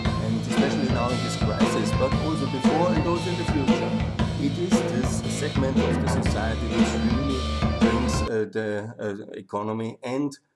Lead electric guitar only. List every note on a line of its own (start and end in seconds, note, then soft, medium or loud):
0.00 0.15 C5 medium
0.59 0.92 G5 medium
0.93 1.43 E5 medium
1.46 1.61 E5 medium
1.62 1.78 C5 medium
1.80 2.12 C5 medium
2.14 2.47 D5 medium
2.47 3.98 A4 medium
6.80 7.12 G5 medium
7.14 7.63 D5 medium
7.67 7.83 D5 medium
7.83 7.99 C5 medium
8.00 8.28 C5 medium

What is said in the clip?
and especially now in this crisis, but also before and also in the future. It is this segment of the society which really brings uh, the uh, economy and